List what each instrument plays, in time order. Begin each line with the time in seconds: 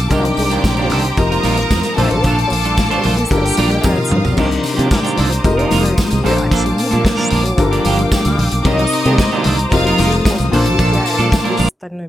Already playing: grand piano G3 D4 F4 A4 A#4, string section D6
0.09 fingered electric bass C2, grand piano C3 C4 D4 D#4 A#4, clean electric guitar D#3 A#3 D4 G4, violin section G4 G5, string section C5 D5 A#5, kick, closed hi-hat, tambourine, muted conga, low conga
0.24 muted clean electric guitar stroke, closed hi-hat, muted conga
0.37 fingered electric bass C2, muted clean electric guitar stroke, open hi-hat, tambourine
0.50 clean electric guitar D#3 A#3 D4 G4, closed hi-hat, tambourine, high conga
0.64 fingered electric bass A#1, muted clean electric guitar stroke, kick, snare, tambourine, high conga
0.77 clean electric guitar D#3 A#3 D4 G4, closed hi-hat, muted conga
0.89 fingered electric bass C2, clean electric guitar D#3 A#3 D4 A4, open hi-hat, tambourine, high conga, low conga
1.04 muted clean electric guitar stroke, closed hi-hat
1.17 fingered electric bass F1, grand piano F3 C4 D#4 G4 A#4, violin section A#4 A#5, string section F5 D#6, muted clean electric guitar stroke, kick, closed hi-hat, tambourine
1.31 clean electric guitar A#3 D#4 F4 A#4, closed hi-hat, muted conga
1.43 fingered electric bass A#1, clean electric guitar A#3 D#4 F4 A#4, open hi-hat, tambourine, high conga
1.57 muted clean electric guitar stroke, closed hi-hat
1.71 fingered electric bass F2, kick, snare, tambourine, muted conga, high conga
1.83 muted clean electric guitar stroke, closed hi-hat, tambourine, muted conga
1.96 fingered electric bass A#1, grand piano A#2 A#3 D4 A4 C5, clean electric guitar A3 D4 F4 A4, string section A#3 F5 A5 D6, violin section A4 A5, open hi-hat, low conga
2.11 fingered electric bass A1, muted clean electric guitar stroke, closed hi-hat
2.24 fingered electric bass A#1, clean electric guitar A3 D4 F4 A4, kick, closed hi-hat, tambourine, muted conga, low conga
2.38 muted clean electric guitar stroke, closed hi-hat, muted conga
2.50 fingered electric bass A#1, muted clean electric guitar stroke, open hi-hat, tambourine
2.64 clean electric guitar A3 D4 F4 A4, closed hi-hat, tambourine, high conga
2.77 fingered electric bass A1, muted clean electric guitar stroke, kick, snare, tambourine, muted conga, high conga
2.90 clean electric guitar A3 D4 F4 C5, closed hi-hat, muted conga
3.03 fingered electric bass A#1, clean electric guitar A3 D4 F4 C5, open hi-hat, tambourine, high conga, low conga
3.17 muted clean electric guitar stroke, closed hi-hat, tambourine
3.30 fingered electric bass G1, grand piano G3 D4 F4 A4 A#4, violin section G4 G5, string section F5 G5 D6, muted clean electric guitar stroke, kick, closed hi-hat, tambourine
3.44 muted clean electric guitar stroke, closed hi-hat
3.57 fingered electric bass A#1, clean electric guitar G3 D4 F4 A#4, open hi-hat, tambourine, high conga
3.71 muted clean electric guitar stroke, closed hi-hat, tambourine
3.83 fingered electric bass F2, grand piano F3 C4 D#4 G4 A#4, violin section F4 F5, string section D#6, muted clean electric guitar stroke, kick, high tom, tambourine, high conga
3.96 muted clean electric guitar stroke, mid tom, tambourine, muted conga
4.10 fingered electric bass G2, mid tom, low conga
4.24 fingered electric bass B1, muted clean electric guitar stroke, floor tom, tambourine
4.36 fingered electric bass C2, grand piano C3 C4 D4 D#4 A#4, clean electric guitar D#3 A#3 D4 G4, string section C5 D5 A#5 D6, kick, crash, tambourine
4.51 muted clean electric guitar stroke, closed hi-hat, muted conga
4.64 muted clean electric guitar stroke, open hi-hat, tambourine
4.76 fingered electric bass C3, clean electric guitar D#3 A#3 D4 G4, closed hi-hat, tambourine, high conga
4.91 kick, snare, tambourine, muted conga, high conga
5.03 clean electric guitar D#3 A#3 D4 G4, closed hi-hat, muted conga
5.17 fingered electric bass C2, clean electric guitar D#3 A#3 D4 A4, open hi-hat, tambourine, high conga, low conga
5.31 muted clean electric guitar stroke, closed hi-hat, tambourine
5.43 fingered electric bass F1, grand piano F3 C4 D#4 G4 A#4, string section F5 D#6, muted clean electric guitar stroke, kick, closed hi-hat, tambourine, muted conga
5.57 clean electric guitar A#3 D#4 F4 A#4, closed hi-hat
5.70 fingered electric bass F1, clean electric guitar A#3 D#4 F4 A#4, open hi-hat, tambourine, high conga
5.85 muted clean electric guitar stroke, closed hi-hat, tambourine
5.98 kick, snare, tambourine, high conga
6.10 fingered electric bass C2, muted clean electric guitar stroke, closed hi-hat, tambourine
6.23 fingered electric bass A#1, grand piano A#2 A#3 D4 A4 C5, clean electric guitar F3 A#3 D4 A4, string section A#3 F5 A5 D6, open hi-hat, low conga
6.38 fingered electric bass A1, muted clean electric guitar stroke, closed hi-hat, tambourine
6.51 fingered electric bass A#1, clean electric guitar F3 A#3 D4 A4, kick, closed hi-hat, tambourine
6.64 muted clean electric guitar stroke, closed hi-hat, muted conga
6.78 muted clean electric guitar stroke, open hi-hat, tambourine
6.91 fingered electric bass A#2, clean electric guitar F3 A#3 D4 A4, closed hi-hat, tambourine, high conga
7.04 muted clean electric guitar stroke, kick, snare, tambourine, muted conga, high conga
7.17 clean electric guitar F3 A#3 D4 A#4, closed hi-hat, muted conga
7.30 fingered electric bass A#1, clean electric guitar F3 A#3 D4 A#4, open hi-hat, tambourine, high conga, low conga
7.44 muted clean electric guitar stroke, closed hi-hat, tambourine
7.57 fingered electric bass G1, grand piano G3 D4 F4 A4 A#4, string section A#3 F5 G5, muted clean electric guitar stroke, kick, closed hi-hat, tambourine, muted conga
7.71 clean electric guitar F3 A#3 D4 G4, closed hi-hat
7.84 fingered electric bass G1, clean electric guitar F3 A#3 D4 G4, open hi-hat, tambourine, high conga
7.99 muted clean electric guitar stroke, closed hi-hat
8.12 muted clean electric guitar stroke, kick, snare, tambourine, high conga
8.25 fingered electric bass D2, muted clean electric guitar stroke, closed hi-hat, tambourine, muted conga
8.38 fingered electric bass A#1, open hi-hat, low conga
8.51 fingered electric bass B1, muted clean electric guitar stroke, closed hi-hat, tambourine
8.64 fingered electric bass C2, grand piano C3 C4 D#4 A#4 C#5, clean electric guitar D#3 A#3 D4 G4, violin section D#4 D#5, string section C5 D#5 A#5, kick, closed hi-hat, tambourine, muted conga
8.74 grand piano D#5
8.79 muted clean electric guitar stroke, closed hi-hat, muted conga
8.92 muted clean electric guitar stroke, open hi-hat, tambourine
9.05 fingered electric bass C3, clean electric guitar D#3 A#3 D4 G4, closed hi-hat, tambourine, high conga
9.18 kick, snare, tambourine, muted conga, high conga
9.31 clean electric guitar D#3 A#3 D4 G4, closed hi-hat
9.44 fingered electric bass C2, clean electric guitar D#3 A#3 D4 A4, open hi-hat, tambourine, high conga, low conga
9.59 muted clean electric guitar stroke, closed hi-hat, tambourine
9.71 fingered electric bass F1, grand piano F3 C4 D#4 G4 A#4, violin section F4 F5, string section F5 D#6, muted clean electric guitar stroke, kick, closed hi-hat, tambourine
9.86 clean electric guitar A#3 D#4 F4 A#4, closed hi-hat
9.98 fingered electric bass F1, clean electric guitar A#3 D#4 F4 A#4, open hi-hat, tambourine, high conga
10.12 muted clean electric guitar stroke, closed hi-hat, tambourine
10.25 kick, snare, tambourine, muted conga, high conga
10.38 fingered electric bass C2, muted clean electric guitar stroke, closed hi-hat, tambourine, muted conga
10.51 fingered electric bass A#1, grand piano A#2 A#3 D4 A4 C5, clean electric guitar F3 A#3 D4 A4, string section A#3 F5 A5 D6, violin section A4 A5, open hi-hat, low conga
10.65 fingered electric bass A1, muted clean electric guitar stroke, closed hi-hat
10.78 fingered electric bass A#1, clean electric guitar F3 A#3 D4 A4, kick, closed hi-hat, tambourine, muted conga
10.92 muted clean electric guitar stroke, closed hi-hat
11.06 muted clean electric guitar stroke, open hi-hat, tambourine
11.18 fingered electric bass A#2, clean electric guitar F3 A#3 D4 A4, closed hi-hat, tambourine, high conga
11.31 muted clean electric guitar stroke, kick, snare, tambourine, high conga
11.44 clean electric guitar F3 A#3 D4 A#4, closed hi-hat, muted conga
11.57 fingered electric bass A#1, clean electric guitar F3 A#3 D4 A#4, open hi-hat, tambourine, high conga, low conga